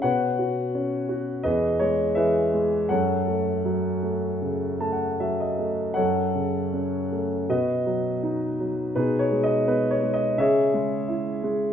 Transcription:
0.02 1.41 B2 medium
0.02 1.41 B4 medium
0.02 1.41 C#5 medium
0.02 1.04 F#5 medium
0.39 1.07 F#4 soft
0.75 1.43 C#4 soft
1.09 1.43 F#4 soft
1.43 2.86 E2 medium
1.43 2.14 G#4 medium
1.43 2.15 B4 medium
1.43 1.81 D#5 medium
1.79 2.52 G#3 soft
1.79 2.17 C#5 medium
2.15 2.88 E3 soft
2.15 2.86 G#4 soft
2.15 2.86 B4 medium
2.15 2.91 E5 medium
2.54 2.89 G#3 soft
2.89 5.93 F#2 medium
2.89 5.15 A4 medium
2.89 5.15 C#5 medium
2.89 4.91 F#5 medium
3.28 4.01 A3 soft
3.65 5.15 F#3 soft
4.03 4.79 A3 soft
4.41 5.93 C#3 soft
4.80 5.57 A3 soft
4.80 4.92 A5 medium
4.92 5.17 F#5 soft
5.20 5.95 F#3 soft
5.20 5.38 E5 soft
5.40 5.94 D#5 soft
5.59 5.96 A3 soft
5.94 7.45 F#2 medium
5.94 7.45 A4 medium
5.94 7.45 C#5 medium
5.94 7.06 F#5 medium
6.35 7.46 C#3 soft
6.73 7.47 C#4 soft
7.12 7.48 A3 soft
7.49 8.91 B2 medium
7.49 8.91 F#4 soft
7.49 8.91 B4 medium
7.49 9.00 D#5 medium
7.86 8.58 F#3 soft
8.23 8.93 D#4 soft
8.60 8.94 F#3 soft
8.95 10.34 B2 medium
8.95 10.35 D#4 medium
8.95 10.34 G#4 soft
8.95 9.20 B4 medium
9.19 9.44 C#5 medium
9.32 10.02 G#3 soft
9.43 9.68 D#5 medium
9.67 10.36 B3 medium
9.67 9.92 B4 medium
9.91 10.15 C#5 medium
10.03 10.37 G#3 soft
10.14 10.38 D#5 medium
10.38 11.72 C#3 medium
10.38 11.72 G#4 medium
10.38 11.72 C#5 medium
10.38 11.39 E5 medium
10.74 11.42 G#3 soft
11.08 11.72 E4 medium
11.43 11.72 G#3 medium

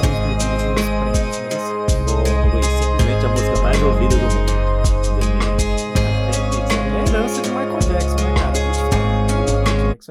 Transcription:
0.00 1.10 G#1 medium
0.00 1.50 G#2 medium
0.00 0.77 G#3 medium
0.00 0.10 C#4 medium
0.00 0.11 F4 medium
0.00 5.92 G#4 medium
0.00 5.92 C5 medium
0.00 9.95 D#5 medium
0.00 5.92 D#5 medium
0.00 5.92 C6 medium
0.00 kick loud
0.00 shaker soft
0.04 2.62 G#4 medium
0.40 3.35 C4 medium
0.40 shaker medium
0.59 shaker medium
0.77 2.25 G#3 medium
0.77 cross-stick medium
0.77 shaker soft
1.14 4.09 D#4 medium
1.14 kick medium
1.14 shaker medium
1.33 shaker medium
1.51 2.98 G#2 medium
1.51 shaker soft
1.88 2.95 C2 medium
1.88 kick medium
1.88 shaker medium
2.08 shaker medium
2.25 3.73 G#3 medium
2.25 shaker soft
2.44 kick medium
2.62 2.99 G#4 medium
2.62 shaker medium
2.81 shaker medium
2.99 3.51 G#1 medium
2.99 4.46 G#2 medium
2.99 5.58 G#4 medium
2.99 kick loud
2.99 shaker soft
3.36 6.03 C4 medium
3.36 shaker medium
3.55 5.73 F#1 medium
3.55 shaker soft
3.73 5.21 G#3 medium
3.73 cross-stick medium
3.73 shaker soft
4.10 6.03 D#4 medium
4.10 kick medium
4.10 shaker medium
4.30 shaker medium
4.48 5.95 G#2 medium
4.48 shaker soft
4.84 kick loud
4.84 shaker medium
5.04 shaker soft
5.21 6.69 G#3 medium
5.21 shaker soft
5.40 cross-stick medium
5.58 5.96 G#4 medium
5.58 kick medium
5.58 shaker medium
5.78 shaker medium
5.95 7.02 G#1 medium
5.95 7.42 G#2 medium
5.95 9.95 G#4 medium
5.95 8.54 G#4 medium
5.95 9.95 C#5 medium
5.95 9.95 F5 medium
5.95 9.95 C#6 medium
5.95 kick loud
5.95 shaker soft
6.33 9.28 C#4 medium
6.33 shaker medium
6.52 shaker medium
6.70 8.17 G#3 medium
6.70 cross-stick medium
6.70 shaker soft
7.06 9.95 F4 medium
7.06 kick medium
7.06 shaker medium
7.34 shaker medium
7.44 8.91 G#2 medium
7.44 shaker soft
7.81 8.88 C#2 medium
7.81 kick medium
7.81 shaker medium
8.00 shaker medium
8.18 9.65 G#3 medium
8.18 shaker soft
8.36 kick medium
8.36 cross-stick medium
8.55 8.92 G#4 medium
8.55 shaker medium
8.73 shaker medium
8.91 9.43 G#1 medium
8.91 9.95 G#2 medium
8.91 9.95 G#4 medium
8.91 kick loud
8.91 shaker soft
9.29 9.95 C#4 medium
9.29 shaker medium
9.47 9.95 G#1 medium
9.47 shaker medium
9.66 9.95 G#3 medium
9.66 cross-stick medium
9.66 shaker medium

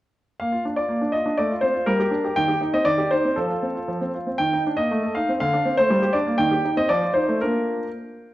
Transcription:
0.40 0.53 A#3 soft
0.40 0.62 F5 soft
0.52 0.65 F4 soft
0.65 0.78 D4 soft
0.76 0.91 F4 soft
0.76 1.14 D5 medium
0.88 1.01 A#3 soft
1.01 1.15 D4 soft
1.12 1.27 F4 soft
1.12 1.38 D#5 medium
1.26 1.39 D4 soft
1.38 1.51 A3 soft
1.38 1.53 D5 medium
1.51 1.64 F4 soft
1.61 1.76 C4 soft
1.61 1.87 C5 medium
1.74 1.88 F4 soft
1.86 2.00 G3 soft
1.86 2.37 A#4 medium
2.00 2.13 G4 soft
2.11 2.25 D4 soft
2.24 2.37 G4 soft
2.36 2.50 D#3 soft
2.36 2.59 G5 medium
2.48 2.62 G4 soft
2.61 2.75 D#4 soft
2.74 2.87 C4 soft
2.74 2.87 D#5 medium
2.85 2.99 D#3 soft
2.85 3.11 D5 medium
2.98 3.12 G4 soft
3.11 3.26 D#4 soft
3.11 3.37 C5 medium
3.25 3.38 C4 soft
3.36 3.50 F3 soft
3.36 4.10 A4 soft
3.50 3.64 F4 soft
3.63 3.77 C4 soft
3.75 3.89 F4 soft
3.88 4.01 F3 soft
4.01 4.15 C4 soft
4.15 4.28 F4 soft
4.27 4.40 C4 soft
4.38 4.52 D#3 soft
4.38 4.61 G5 medium
4.53 4.66 D#4 soft
4.67 4.79 D4 soft
4.77 4.91 A#3 soft
4.77 5.15 D#5 medium
4.91 5.03 A3 soft
5.03 5.17 A4 soft
5.15 5.29 D#4 soft
5.15 5.30 F5 medium
5.29 5.41 C4 soft
5.40 5.53 D3 soft
5.40 5.74 F5 medium
5.53 5.66 D4 soft
5.65 5.78 C4 soft
5.77 5.91 A3 soft
5.77 6.15 C5 medium
5.90 6.02 G3 soft
6.02 6.15 G4 soft
6.13 6.27 D4 soft
6.13 6.36 D5 medium
6.27 6.39 A#3 soft
6.38 6.51 D#3 soft
6.38 6.72 G5 medium
6.51 6.65 G4 soft
6.65 6.78 D#4 soft
6.77 6.89 C4 soft
6.77 6.90 D#5 medium
6.89 7.02 F3 soft
6.89 7.12 D5 medium
7.04 7.16 F4 soft
7.13 7.28 D#4 soft
7.13 7.40 C5 medium
7.28 7.41 A3 soft
7.41 7.78 A#3 soft
7.41 7.83 D4 soft
7.41 7.84 F4 soft
7.41 7.88 A#4 medium

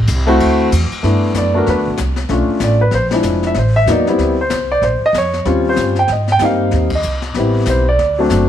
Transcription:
0.07 0.39 C2 loud
0.07 hi-hat pedal medium
0.07 ride medium
0.27 0.69 A3 medium
0.27 0.69 C4 medium
0.27 0.69 E4 medium
0.27 0.70 F#4 loud
0.27 ride medium
0.40 0.71 D2 medium
0.40 ride medium
0.72 0.90 E2 loud
0.72 hi-hat pedal medium
0.72 ride medium
0.91 muted upright bass stroke soft
0.91 ride medium
1.03 1.34 G2 medium
1.03 1.50 A3 medium
1.03 1.51 B3 medium
1.03 1.51 D4 medium
1.03 1.51 E4 medium
1.03 brush sweep soft
1.03 snare soft
1.34 1.65 F#2 medium
1.34 1.55 D5 medium
1.34 snare medium
1.34 hi-hat pedal medium
1.54 1.96 A3 medium
1.54 1.96 B3 medium
1.54 1.96 D4 medium
1.54 1.96 F#4 medium
1.54 1.68 A#4 medium
1.66 1.78 E2 medium
1.66 1.87 B4 medium
1.66 brush sweep soft
1.66 snare soft
1.78 1.87 D2 soft
1.88 1.97 B1 medium
1.97 2.29 C2 medium
1.97 snare medium
1.97 hi-hat pedal medium
2.16 snare soft
2.29 2.48 B1 medium
2.29 2.77 A3 medium
2.29 2.77 C#4 soft
2.29 2.77 D4 medium
2.29 2.78 F4 medium
2.29 brush sweep soft
2.29 snare soft
2.48 muted upright bass stroke soft
2.60 2.91 A1 medium
2.60 2.82 D5 medium
2.60 snare medium
2.60 hi-hat pedal medium
2.81 2.93 B4 medium
2.91 3.23 A#1 medium
2.91 3.06 C5 medium
2.91 brush sweep soft
2.91 snare soft
3.11 3.54 F3 medium
3.11 3.54 G#3 soft
3.11 3.54 D4 medium
3.11 3.54 E4 medium
3.11 snare medium
3.23 3.54 F1 medium
3.23 snare medium
3.23 hi-hat pedal medium
3.43 snare soft
3.47 3.57 E5 medium
3.54 3.86 A1 medium
3.54 3.76 C5 medium
3.54 brush sweep soft
3.54 snare soft
3.76 3.88 E5 loud
3.86 4.17 E2 medium
3.86 4.05 F#3 medium
3.86 4.05 A#3 medium
3.86 4.06 B3 medium
3.86 4.06 D#4 medium
3.86 snare medium
3.86 hi-hat pedal medium
3.91 4.37 D5 medium
4.07 4.35 G3 medium
4.07 4.35 B3 medium
4.07 4.36 C4 medium
4.07 4.36 E4 medium
4.07 snare soft
4.18 4.49 D2 medium
4.18 brush sweep soft
4.18 snare soft
4.41 4.81 C5 medium
4.50 4.81 C2 medium
4.50 snare medium
4.50 hi-hat pedal medium
4.72 4.83 D5 medium
4.82 5.00 A#1 medium
4.82 5.02 C5 medium
4.82 brush sweep soft
4.82 snare soft
5.02 5.16 D#5 loud
5.02 muted upright bass stroke soft
5.13 5.44 F2 medium
5.13 snare medium
5.13 hi-hat pedal medium
5.18 5.64 C#5 medium
5.33 snare soft
5.45 5.76 D#2 medium
5.45 5.93 G3 medium
5.45 5.93 C4 medium
5.45 5.93 C#4 medium
5.45 5.93 F4 medium
5.45 brush sweep soft
5.45 snare soft
5.69 6.08 C5 medium
5.76 6.08 G2 medium
5.76 snare medium
5.76 hi-hat pedal medium
5.95 6.10 G5 medium
5.95 snare soft
6.08 6.40 G#2 medium
6.08 brush sweep soft
6.08 snare soft
6.12 6.30 D#5 medium
6.28 snare soft
6.32 6.42 G5 loud
6.39 6.71 G2 medium
6.39 6.88 G3 medium
6.39 6.88 A#3 soft
6.39 6.88 C4 medium
6.39 6.88 D#4 medium
6.39 snare medium
6.39 hi-hat pedal medium
6.45 6.90 F5 medium
6.71 7.03 D#2 medium
6.71 brush sweep soft
6.71 snare soft
6.90 kick medium
6.90 ride medium
6.95 7.34 D#5 medium
7.03 7.35 C2 medium
7.03 hi-hat pedal medium
7.22 snare soft
7.34 7.66 A1 medium
7.34 7.83 G3 soft
7.34 7.83 B3 soft
7.34 7.84 C4 soft
7.34 brush sweep soft
7.34 snare soft
7.39 7.84 E4 medium
7.66 7.97 B1 medium
7.66 snare medium
7.66 hi-hat pedal medium
7.70 7.87 C5 medium
7.89 8.17 D5 medium
7.99 8.30 D2 medium
7.99 brush sweep soft
7.99 snare soft
8.19 8.48 F#3 medium
8.19 8.48 A3 medium
8.19 8.48 C4 medium
8.19 8.48 D4 medium
8.30 8.48 F#1 medium
8.30 snare medium
8.30 hi-hat pedal medium

